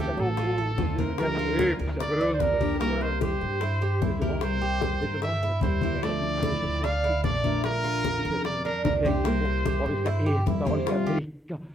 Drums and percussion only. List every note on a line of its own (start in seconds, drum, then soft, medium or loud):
0.17 high bongo soft
0.37 high bongo medium
0.37 high conga soft
0.58 high bongo soft
0.58 high conga soft
0.78 high bongo soft
0.78 low bongo medium
0.78 high conga medium
0.98 high conga medium
1.18 high bongo medium
1.18 high conga soft
1.39 high bongo soft
1.39 high conga soft
1.59 high bongo medium
1.59 high conga medium
1.79 high bongo soft
1.79 high conga soft
2.00 high bongo medium
2.00 high conga soft
2.20 high bongo soft
2.20 high conga soft
2.40 high bongo soft
2.40 low bongo medium
2.40 high conga medium
2.61 high conga medium
2.81 high bongo medium
2.81 high conga soft
3.01 high bongo soft
3.01 high conga soft
3.21 high bongo medium
3.21 high conga medium
3.41 high bongo soft
3.61 high bongo medium
3.61 high conga soft
3.81 high bongo soft
3.81 high conga soft
4.02 high bongo soft
4.02 low bongo medium
4.02 high conga medium
4.22 high conga medium
4.41 high bongo medium
4.41 high conga soft
4.61 high bongo soft
4.61 high conga soft
4.81 high bongo medium
4.81 high conga medium
5.01 high bongo soft
5.01 high conga soft
5.22 high bongo medium
5.22 high conga soft
5.42 high bongo soft
5.42 high conga soft
5.61 high bongo soft
5.61 low bongo medium
5.61 high conga medium
5.81 high conga medium
6.03 high bongo medium
6.03 high conga soft
6.22 high bongo soft
6.22 high conga soft
6.43 high bongo medium
6.43 high conga medium
6.63 high bongo soft
6.84 high bongo medium
6.84 high conga soft
7.04 high bongo soft
7.04 high conga soft
7.24 high bongo soft
7.24 low bongo medium
7.24 high conga medium
7.44 high conga medium
7.64 high bongo medium
7.64 high conga soft
7.85 high bongo soft
7.85 high conga soft
8.04 high bongo medium
8.04 high conga medium
8.24 high bongo soft
8.24 high conga soft
8.45 high bongo medium
8.45 high conga soft
8.65 high bongo soft
8.65 high conga soft
8.85 high bongo soft
8.85 low bongo medium
8.85 high conga medium
9.05 high conga medium
9.25 high bongo medium
9.25 high conga soft
9.45 high bongo soft
9.45 high conga soft
9.66 high bongo medium
9.66 high conga medium
9.86 high bongo soft
10.06 high bongo medium
10.06 high conga soft
10.26 high bongo soft
10.26 high conga soft
10.47 high bongo soft
10.47 low bongo medium
10.47 high conga medium
10.67 high conga medium
10.87 high bongo medium
10.87 high conga soft
11.06 high bongo soft
11.06 high conga soft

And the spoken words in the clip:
känt, åh gode Gud, jag stryps, jag går under. Det går aldrig. Vet du varför? Vet du varför? Därför att vi ser så kortsiktigt. Vi, ser det vi tänker på vad vi ska äta, vad vi ska dricka,